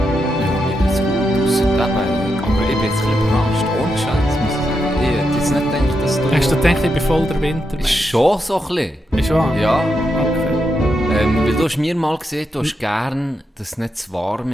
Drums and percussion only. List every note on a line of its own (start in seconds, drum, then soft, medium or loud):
0.80 taiko medium
1.63 taiko medium
2.46 taiko medium
3.30 taiko medium
4.13 taiko medium
4.96 taiko medium
5.80 taiko medium
6.63 taiko medium
9.12 taiko medium
10.79 taiko medium